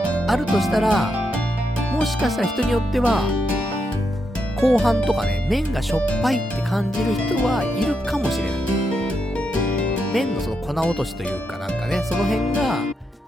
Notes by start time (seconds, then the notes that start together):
0.04 F1 F2 F4 C5
0.28 A3
0.47 G1 F3 A3 C4 F4 G4
0.71 C4
0.90 A1 F3 A3 C4 F4
1.14 G4
1.33 A#1 A#2 D4 F5
1.57 A#3
1.76 A#2 D4 A5
2.01 D4 G5
2.19 A3 A#3
2.43 D4 F5
2.62 G1 G2 D4 E5
3.05 G3 A#3 D4 G4
3.29 D4 G4
3.49 G3 A#3 D4 G4
3.72 D4
3.92 G1 G2
4.35 A1 A2 E5
4.58 C#5
4.78 G1 G2 D5
5.03 G5
5.22 F1 F2 F5
5.65 G2
5.89 D5
6.08 A2 C5
6.32 F5
6.50 A#1 A#2 D5
6.94 A1 D3 A#3 D4 F4
7.18 E5
7.37 A#1 D3 A#3 D4 F4 F5
7.61 D5
7.81 C2 C3 E5
8.04 D5
8.24 E3 G3 C4 E4 C5
8.47 A#4
8.67 E3 G3 C4 E4 C5
8.91 A#4
9.10 G1 G2 A4
9.35 A#4
9.53 A1 G3 A#3 D4 G4 B4
9.78 C5
9.96 G1 G3 A#3 D4 G4 A#4
10.20 A4
10.38 F1 F2
10.82 G2 F5
11.25 A2 D5
11.68 A#1 A#2 C5
11.91 D5
12.11 D3 A#3 D4 F4
12.54 D3 A#3 D4 F4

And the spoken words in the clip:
あるとしたら、もしかしたら人によっては、後半とかね、麺がしょっぱいって感じる人はいるかもしれない。麺のその粉落としというかなんかね、その辺が、